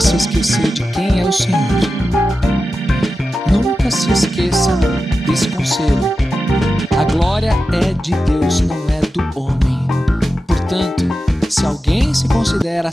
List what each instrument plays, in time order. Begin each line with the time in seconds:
Already playing: trombone G#4, tonewheel organ D5 F5 G5 C6
0.04 slap bass A#1, tonewheel organ D3 G3 G#3 A3, hollow-body jazz guitar G#3 D4 G4, kick, closed hi-hat
0.11 tonewheel organ A#3
0.22 muted hollow-body jazz guitar stroke, closed hi-hat
0.34 muted slap bass stroke, muted hollow-body jazz guitar stroke, kick, closed hi-hat
0.49 slap bass A#2, hollow-body jazz guitar G#4, closed hi-hat
0.54 hollow-body jazz guitar G#3 D4
0.62 muted slap bass stroke, muted hollow-body jazz guitar stroke, snare
0.80 slap bass A#2, muted hollow-body jazz guitar stroke, closed hi-hat
0.94 hollow-body jazz guitar G#3 D4 G4, closed hi-hat
1.09 slap bass A#1, hollow-body jazz guitar G#3 D4 G4, kick, closed hi-hat
1.23 trombone G4, muted slap bass stroke, muted hollow-body jazz guitar stroke, closed hi-hat
1.39 slap bass A#2, muted hollow-body jazz guitar stroke, snare
1.52 tonewheel organ D3 G3 G#3 C4, hollow-body jazz guitar G#3 D4 G#4, closed hi-hat
1.69 slap bass A#1, hollow-body jazz guitar G#3 D4 G4, trombone G4, snare, closed hi-hat
1.83 hollow-body jazz guitar G#3 D4 G4, snare
1.99 slap bass A#1, muted hollow-body jazz guitar stroke, closed hi-hat
2.12 slap bass A#1, hollow-body jazz guitar G#3 D4 G#4, trombone G4, closed hi-hat
2.29 slap bass B1, muted hollow-body jazz guitar stroke, snare, closed hi-hat
2.42 slap bass C2, tonewheel organ D3 E3 G3 A#3 F5 A#5, hollow-body jazz guitar D4 F4 A#4, kick, closed hi-hat
2.49 tonewheel organ F3
2.60 muted hollow-body jazz guitar stroke
2.73 muted hollow-body jazz guitar stroke, muted slap bass stroke, closed hi-hat
2.89 slap bass C3, hollow-body jazz guitar D4 F4 C5, kick, closed hi-hat
3.03 muted hollow-body jazz guitar stroke, muted slap bass stroke, snare
3.19 slap bass C3, muted hollow-body jazz guitar stroke, closed hi-hat
3.32 hollow-body jazz guitar D4 F4 A#4, snare, closed hi-hat
3.49 slap bass C2, hollow-body jazz guitar D4 F4 A#4, kick, closed hi-hat
3.62 trombone G4, muted hollow-body jazz guitar stroke, muted slap bass stroke, closed hi-hat
3.79 slap bass C3, muted hollow-body jazz guitar stroke, kick, snare, closed hi-hat
3.92 tonewheel organ D3 F3 G3 A#3, hollow-body jazz guitar D4 F4 C5, closed hi-hat
4.09 slap bass C2, hollow-body jazz guitar D4 F4 A#4, trombone G4, snare, closed hi-hat
4.22 muted hollow-body jazz guitar stroke, snare
4.39 slap bass C2, muted hollow-body jazz guitar stroke, closed hi-hat
4.51 slap bass A#1, hollow-body jazz guitar D4 F4 C5, trombone G4, closed hi-hat
4.68 slap bass B1, muted hollow-body jazz guitar stroke, snare, closed hi-hat
4.81 slap bass C2, tonewheel organ D3 F3 G3 A#3, hollow-body jazz guitar D4 F4 A#4, kick, closed hi-hat
4.98 muted hollow-body jazz guitar stroke, closed hi-hat
5.11 muted hollow-body jazz guitar stroke, muted slap bass stroke, kick, closed hi-hat
5.28 slap bass C3, hollow-body jazz guitar D4 F4 C5, closed hi-hat
5.42 muted hollow-body jazz guitar stroke, muted slap bass stroke, snare
5.58 slap bass C3, muted hollow-body jazz guitar stroke, closed hi-hat
5.71 hollow-body jazz guitar D4 F4 A#4, closed hi-hat
5.88 slap bass C2, hollow-body jazz guitar D4 F4 A#4, kick, closed hi-hat
6.01 trombone G4, muted hollow-body jazz guitar stroke, muted slap bass stroke, closed hi-hat
6.18 slap bass C3, muted hollow-body jazz guitar stroke, kick, snare
6.31 tonewheel organ D3 F3 G3 A#3, hollow-body jazz guitar D4 F4 C5, closed hi-hat
6.48 slap bass C2, hollow-body jazz guitar D4 F4 A#4, trombone G4, closed hi-hat
6.61 slap bass G1, hollow-body jazz guitar D4 F4 A#4, snare
6.78 muted hollow-body jazz guitar stroke, snare
6.91 slap bass D#1, hollow-body jazz guitar D4 F4 C5, trombone G4, snare
7.08 slap bass E1, muted hollow-body jazz guitar stroke, snare
7.21 slap bass F1, kick, crash
7.51 hollow-body jazz guitar D#4 G4 C5, kick, closed hi-hat
7.68 slap bass A1
7.81 slap bass F1, muted hollow-body jazz guitar stroke, snare, closed hi-hat
8.00 muted hollow-body jazz guitar stroke
8.12 slap bass F2, hollow-body jazz guitar D#4 G4 C5, snare, closed hi-hat
8.28 hollow-body jazz guitar D#4 G4 A4, kick
8.41 slap bass F2, hollow-body jazz guitar D#4 G4 A4, closed hi-hat
8.58 muted hollow-body jazz guitar stroke, kick, snare
8.70 hollow-body jazz guitar D#4 G4 C5, open hi-hat
8.88 muted hollow-body jazz guitar stroke, kick, snare
9.01 muted slap bass stroke, muted hollow-body jazz guitar stroke, snare, closed hi-hat
9.19 slap bass D#2, hollow-body jazz guitar D#4 G4 A4
9.30 muted hollow-body jazz guitar stroke, closed hi-hat
9.47 slap bass E1, muted hollow-body jazz guitar stroke, snare
9.61 slap bass F1, kick, closed hi-hat
9.89 hollow-body jazz guitar D#4 G4 C5, closed hi-hat
10.08 slap bass A1, kick
10.21 slap bass F1, muted hollow-body jazz guitar stroke, snare, closed hi-hat
10.37 muted hollow-body jazz guitar stroke
10.50 slap bass F2, hollow-body jazz guitar D#4 G4 C5, kick, closed hi-hat
10.66 hollow-body jazz guitar D#4 G4 A4
10.79 hollow-body jazz guitar D#4 G4 A4, muted slap bass stroke, closed hi-hat
10.97 slap bass F2, muted hollow-body jazz guitar stroke, snare
11.10 hollow-body jazz guitar D#4 G4 C5, open hi-hat
11.27 slap bass D#2, muted hollow-body jazz guitar stroke, kick, snare
11.40 muted hollow-body jazz guitar stroke, muted slap bass stroke, snare, closed hi-hat
11.57 slap bass C2, hollow-body jazz guitar D#4 G4 A4
11.71 muted hollow-body jazz guitar stroke, closed hi-hat
11.87 slap bass E1, muted hollow-body jazz guitar stroke, kick, snare
12.01 slap bass F1, kick, closed hi-hat
12.30 hollow-body jazz guitar D#4 G4 C5, kick, closed hi-hat
12.46 slap bass A1